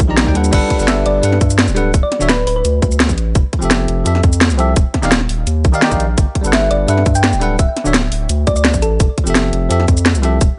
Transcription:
Already playing: G3 D4 F4
0.00 A#1
0.08 D#3 D#4 G4 D5 A#5
0.17 snare, closed hi-hat, shaker
0.25 D#2 D#3 D#4 G4 D5 G5, kick
0.34 G3 D4 A4 B4 F#5, closed hi-hat, shaker
0.44 shaker
0.51 G1 G3 D4 A4 B4 F#5, kick, closed hi-hat, crash, shaker
0.70 kick, closed hi-hat
0.76 G1 G3 D4 A4, shaker
0.81 B4 F#5
0.88 E5, snare, closed hi-hat, shaker
1.06 G1 D5, closed hi-hat
1.22 G2 G3 D4 A4 B4 F#5, closed hi-hat, shaker
1.32 snare
1.41 G2, kick, closed hi-hat, shaker
1.50 shaker
1.59 snare, closed hi-hat
1.68 D1, shaker
1.74 G3 D4 A4 B4 F#5, closed hi-hat, shaker
1.94 D1, kick, closed hi-hat, shaker
2.03 D5
2.12 snare, closed hi-hat
2.19 D1 D3 D4 F#4 C#5 E5, shaker
2.29 B4, snare, closed hi-hat, shaker
2.47 D1 B4, open hi-hat
2.56 B4
2.65 D2, closed hi-hat, shaker
2.82 D2, kick, closed hi-hat, shaker
2.92 shaker
3.00 snare, closed hi-hat
3.09 A1, kick, shaker
3.18 closed hi-hat, shaker
3.35 F1, kick, closed hi-hat, shaker
3.53 kick, closed hi-hat
3.59 F1 F3 C4 G4, shaker
3.64 A4 E5
3.71 snare, closed hi-hat, shaker
3.88 F1, closed hi-hat
4.04 F2 F3 C4 G4 A4 E5, closed hi-hat, shaker
4.15 snare
4.23 F2, kick, closed hi-hat, shaker
4.33 shaker
4.41 snare, closed hi-hat
4.50 C2, shaker
4.57 F3 C4 G4 A4 E5, closed hi-hat, shaker
4.76 D#1, kick, closed hi-hat, shaker
4.94 kick, snare, closed hi-hat
5.02 D#1 D#3 D#4 G4 D5 F5, snare, shaker
5.12 snare, closed hi-hat, shaker
5.21 snare
5.29 D#1, open hi-hat
5.47 D#2, closed hi-hat, shaker
5.65 A#1, kick, closed hi-hat, shaker
5.72 D#3 D#4 G4 D5 F5, shaker
5.81 D#3 D#4 G4 D5 G5, snare, closed hi-hat
5.90 A#1 D#3 D#4 G4 D5 F5, kick, shaker
6.00 closed hi-hat, shaker
6.18 G1, kick, closed hi-hat, shaker
6.35 kick, closed hi-hat
6.41 G1 G3 D4 A4, shaker
6.46 B4 F#5
6.53 E5, snare, closed hi-hat, shaker
6.71 G1 D5, closed hi-hat
6.87 G2 G3 D4 A4 B4 E5 F#5, closed hi-hat, shaker
6.97 snare
7.06 G2, kick, closed hi-hat, shaker
7.15 G5, shaker
7.24 snare, closed hi-hat
7.33 D1, shaker
7.40 G3 D4 A4 B4 F#5, closed hi-hat, shaker
7.59 D1 E5, kick, closed hi-hat, shaker
7.77 snare, closed hi-hat
7.84 D1 D3 D4 F#4 C#5 E5, shaker
7.94 snare, closed hi-hat, shaker
8.12 D1, open hi-hat
8.29 D2, closed hi-hat, shaker
8.47 D2 D5, kick, closed hi-hat, shaker
8.56 D5, shaker
8.65 snare, closed hi-hat
8.74 A1, kick, shaker
8.82 A4, closed hi-hat, shaker
9.00 F1, kick, closed hi-hat, shaker
9.18 kick, closed hi-hat
9.24 F1 F3 C4 G4, shaker
9.28 A4 E5
9.35 snare, closed hi-hat, shaker
9.53 F1, closed hi-hat
9.69 F2 F3 C4 G4 A4 E5, closed hi-hat, shaker
9.80 snare
9.88 F2, kick, closed hi-hat, shaker
9.97 shaker
10.06 snare, closed hi-hat
10.15 C2, shaker
10.22 F3 C4 G4 A4 E5, closed hi-hat, shaker
10.41 D#1, kick, closed hi-hat, shaker

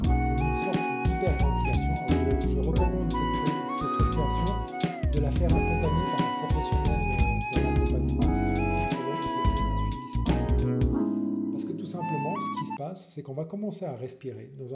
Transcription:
0.01 D#3 A#3 C#4 F#4, kick, closed hi-hat
0.05 B1 D#4 F#4 F#5
0.10 G#4
0.38 G#5, closed hi-hat
0.62 snare
0.73 G#5, snare, closed hi-hat
1.05 F#5, kick, open hi-hat
1.27 kick, snare, closed hi-hat
1.39 A#1 A#5, kick, closed hi-hat
1.65 G#5, snare
1.73 C#2 F#5, kick, closed hi-hat
1.96 closed hi-hat
2.07 E2 B2 G#3 B3 C#4 D4 E4 F#4, snare, closed hi-hat
2.12 G#4
2.31 muted fretless electric bass stroke, kick
2.41 B1, closed hi-hat
2.63 closed hi-hat
2.73 C#3 B3 C#4 F#4, kick, closed hi-hat
2.77 A1 D#4 E4 A5
2.82 F#4
3.10 B5, closed hi-hat
3.34 snare
3.46 snare, closed hi-hat
3.69 C#6
3.78 D#6, muted fretless electric bass stroke, open hi-hat
4.00 A1, kick, snare, closed hi-hat
4.12 B5, closed hi-hat
4.38 snare
4.47 closed hi-hat
4.68 F#5, closed hi-hat
4.80 snare, closed hi-hat
5.03 kick
5.13 B1, closed hi-hat
5.36 kick, closed hi-hat
5.46 C#3 B3 C#4 F#4, kick, closed hi-hat
5.51 E1 D#4 F#4 G#5
5.56 G#4
5.83 B5, closed hi-hat
6.07 snare
6.18 snare, closed hi-hat
6.50 kick, open hi-hat
6.54 A#5
6.72 kick, snare, closed hi-hat
6.85 E1 G#5, kick, closed hi-hat
7.11 snare
7.19 G#1, kick, closed hi-hat
7.41 closed hi-hat
7.53 C#2 F3 A#3 B3 D#4 F4 G#4, snare, closed hi-hat
7.57 G#4
7.76 kick
7.86 C#2, closed hi-hat
8.09 closed hi-hat
8.19 F#1 C#3 B3 C#4 E4 F5, kick, closed hi-hat
8.24 D#4 E4 F#5
8.28 G#4
8.56 G#5, closed hi-hat
8.77 snare, closed hi-hat
8.90 B5, snare, closed hi-hat
9.14 snare
9.22 muted fretless electric bass stroke, open hi-hat
9.45 G#1, kick, snare, closed hi-hat
9.57 G#1, closed hi-hat
9.92 muted fretless electric bass stroke, closed hi-hat
10.13 A#1, closed hi-hat
10.26 B1 A#2 F#3 A#3 C#4 D#4 F#4, snare, closed hi-hat
10.30 G#4
10.49 B1, kick
10.59 B2, closed hi-hat
10.81 kick, closed hi-hat
10.91 A2 B3 C#4
10.96 G#3 D#4 E4
11.99 A5
12.36 C#6
12.56 B5
12.70 A5

